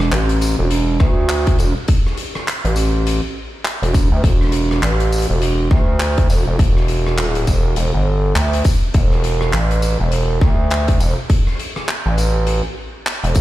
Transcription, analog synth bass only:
Already playing: E1
0.12 A1
0.59 E1
1.00 D2
1.59 E1
2.65 A1
3.82 E1
4.12 D2
4.24 E1
4.83 A1
5.30 E1
5.71 D2
6.30 E1
6.47 E1
6.59 E1
7.20 D#1
7.47 E1
7.77 E1
7.94 G1
8.36 D2
8.94 E1
9.53 A1
10.00 E1
10.41 D2
11.00 E1
12.06 A1
13.24 E1

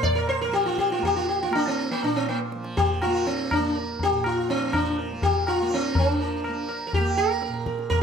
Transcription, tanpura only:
Already playing: A#2 F3 A#3
0.48 F3
0.99 A#3
1.50 A#3
2.03 A#2
2.55 F3
3.06 A#3
3.59 A#3
4.11 A#2
4.60 F3
5.12 A#3
5.62 A#3
5.96 F3
6.48 A#3
7.00 A#3
7.48 A#2

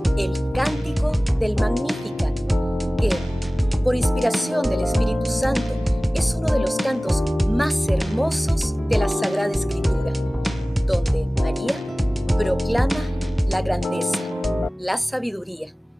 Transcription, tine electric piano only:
0.02 C3 C4 D#4
0.07 A#4
1.55 C3 C4 D#4
1.60 F4
2.47 F3 C4 D#4
2.52 A4
4.00 F3 C4 D#4
4.05 A4
4.51 D#4 C5
4.64 G4 D#5
4.82 A4 F5
4.93 A3 A#3 D4
4.97 C5
6.45 A#2 A3 D4
6.49 C5
7.06 D#3 D4 F4
7.11 G4
8.91 D#3 D4 F4
8.96 F#4
9.02 G4
9.82 C3 C4 D#4
9.86 A#4
11.35 C3 C4 D#4
11.40 F4
12.27 F3 C4 D#4
12.31 A4
13.80 F3 C4 D#4
13.85 A4
14.31 D#4 C5
14.44 G4 D#5
14.62 A4 F5

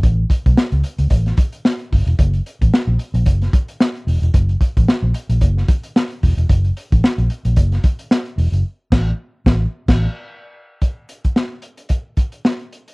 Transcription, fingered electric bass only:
0.03 A1
0.46 B1
0.72 C#2
0.99 C#2
1.11 A1
1.92 G1
2.06 E1
2.19 F#1
2.61 A1
2.87 A#1
3.14 A#1
3.26 F#1
4.07 E1
4.22 E1
4.34 F#1
4.77 A1
5.02 A#1
5.29 A#1
5.41 F#1
6.23 E1
6.37 E1
6.49 F#1
6.92 A1
7.18 A#1
7.45 A#1
7.57 F#1
8.38 E1
8.52 F#1
8.92 A1
9.46 A1
9.88 A1

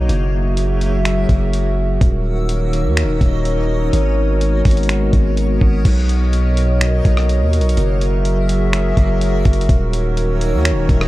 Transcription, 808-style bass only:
0.09 F#1
1.29 F#1
2.01 D#1
2.85 D#2
3.03 D#1
3.21 D#1
3.93 G#1
4.65 G#1
5.13 G#1
5.61 G#1
5.85 B1
7.05 B1
7.41 D#2
7.59 B1
7.77 F#1
8.97 F#1
9.45 F#1
9.69 D#1
10.53 D#2
10.71 D#1
10.89 D#1

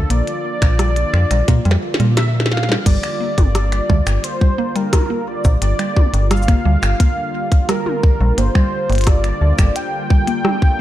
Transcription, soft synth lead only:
Already playing: A4
0.10 D5
2.18 E5
2.52 F5
2.86 D5
4.24 C5
4.76 A#4
5.28 D5
5.62 D5
6.31 F5
7.69 A#4
8.38 C5
9.07 D5
9.76 G5

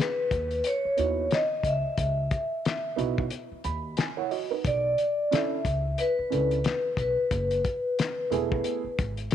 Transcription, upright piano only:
0.97 B3 D#4 E4 F#4
2.96 B3 D#4 E4 F#4
3.65 B5
3.97 G#5
4.17 E4 C#5 F#5
4.31 F#4 D#5
4.51 D#4 B4
5.31 C#4 D4 E4 A4
6.30 C#4 D4 E4 A4
8.30 A3 B3 E4 G#4

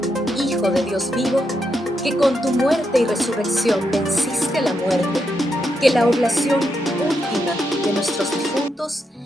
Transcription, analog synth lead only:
Already playing: G#4
0.27 C5
1.74 F4
2.96 A#4
3.69 G4
4.18 A#4
5.64 D4
6.86 F4
7.59 G4
8.08 A#4

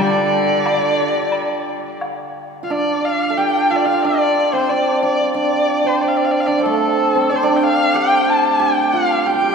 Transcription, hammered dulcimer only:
Already playing: D4 F4 G4 A4
2.63 F4
2.70 D4
3.30 A4
3.38 G4
3.71 F4
3.86 F4
4.04 D4
4.53 C4
4.70 D4
5.03 D4
5.34 D4
5.84 C4
6.48 D4
6.59 C4
6.65 A3
7.15 C4
7.31 D4
7.43 D4
7.94 G4
8.60 G4
8.93 F4
9.26 G4
9.34 G4
9.42 G4
9.49 G4

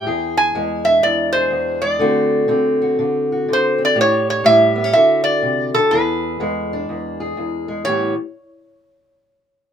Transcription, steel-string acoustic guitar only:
0.06 E2 G#4
0.55 E2 G#3
0.87 D4
1.03 E2
1.35 G#4
1.51 E2
1.82 G#3
1.99 D3 A3 C4 F#4
2.48 D3 C4
2.82 F#4
2.99 D3
3.32 F#4
3.48 D3
3.78 C4
3.95 A2 G4
4.44 A2 G3
4.75 B3
4.84 C#4
4.95 D3 F#4
5.42 C3
5.75 D3
5.92 E2 G#4
6.40 E2 G#3
6.73 D4
6.89 E2
7.20 G#4
7.37 E2
7.68 G#3
7.84 A2 E3 G3 B3 G4

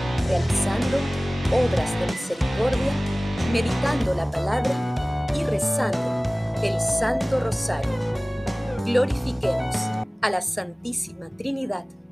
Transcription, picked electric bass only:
Already playing: B1
0.18 E1
0.50 G1
0.84 F#1
1.45 E1
1.77 A1
2.41 C2
2.73 G1
3.40 E1
3.71 B1
4.01 D2
4.36 D2
4.67 B2
4.97 D2
5.29 D2
5.62 A2
5.93 B2
6.24 A1
6.56 A1
6.88 A1
7.21 A1
7.52 A1
7.83 A1
8.14 G1
8.46 A1
8.78 G2
9.10 B1
9.43 B1
9.75 A2

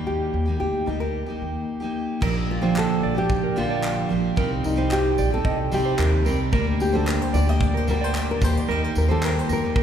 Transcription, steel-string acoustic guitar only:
Already playing: D#3 G3 A#3 D#4 G4
0.46 A#3 D#4 G4
0.86 G3 A#3 D#4 G4
1.26 A#3 D#4 G4
1.80 A#3 D#4 G4
2.21 F3 A#3 D4 G4
2.61 A#2 D3 F3 A#3 D4 G4
3.15 F3 A#3 D4 G4
3.56 A#2 D3 F3 A#3 D4 G4
4.09 F3 A#3 D4 G4
4.36 G3 C4 D#4 G4
4.76 C3 G3 C4 D#4 G4
5.30 C4 D#4 G4
5.71 C3 G3 C4 D#4 G4
6.25 G3 C4 D#4 G4
6.52 G3 A#3 D4 G4
6.92 D3 G3 A#3 D4 G4
7.46 A#3 D4 G4
7.87 D3 G3 A#3 D4 G4
8.41 G3 A#3 D#4 G4
8.68 G3 A#3 D#4 G4
9.09 D#3 G3 A#3 D#4 G4
9.62 A#3 D#4 G4

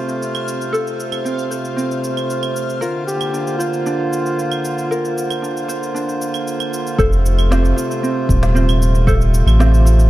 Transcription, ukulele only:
Already playing: C4 A4 C5
0.73 A4
1.25 C4
1.50 C5
1.76 C4
2.81 A#4
3.33 D4
3.59 C5
3.86 D4
4.91 A#4
5.42 D4
5.68 C5
5.95 D4
6.98 A4 C5
7.51 C4 F4 C5
7.77 F4
8.03 C4
8.55 C4 F4 C5
9.07 A4 C5
9.59 C4 F4 C5
9.85 F4

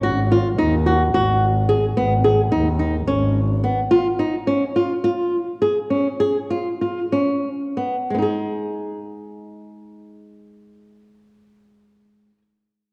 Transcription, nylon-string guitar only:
0.03 F#4
0.32 F4
0.58 D#4
0.86 F#4
1.14 F#4
1.69 G#4
1.97 B3
2.24 G#4
2.52 D#4
2.79 D#4
3.08 C#4
3.64 B3
3.91 F4
4.19 D#4
4.47 C#4
4.76 F4
5.04 F4
5.62 G#4
5.90 C#4
6.20 G#4
6.50 F4
6.81 F4
7.12 C#4
7.77 B3
8.10 G#3
8.14 B3 D#4
8.22 G#4

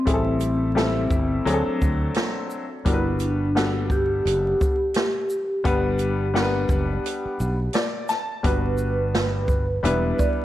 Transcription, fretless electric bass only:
0.07 A1
1.10 G1
1.46 D2
1.67 muted fretless electric bass stroke
1.81 D2
2.86 G1
4.26 F#1
5.65 G1
6.69 F#1
7.25 muted fretless electric bass stroke
7.40 B1
8.44 G1
9.84 E1

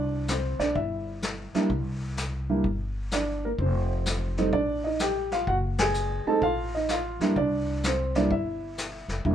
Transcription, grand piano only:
Already playing: D4 D5
0.29 C4 C5
0.60 D4 D5
0.75 E4 E5
1.55 G3 A#3 D4 E4
2.49 G3 A#3 D4 E4
3.13 D4 D5
3.45 A#3 A#4
3.61 C4 C5
4.38 G3 A3 C4 D#4
4.53 D4 D5
4.84 D#4 D#5
5.01 G4 G5
5.32 F4 F5
5.48 F#4 F#5
5.80 G#4 G#5
6.27 G#3 A3 C4 D#4 A4 A5
6.43 F4 F5
6.75 D#4 D#5
6.91 F4 F5
7.21 G3 A#3 D4 E4
7.37 D4 D5
7.85 C4 C5
8.16 G3 A#3 D4 E4 D5
8.32 E4 E5
9.25 G3 A#3 D4 E4

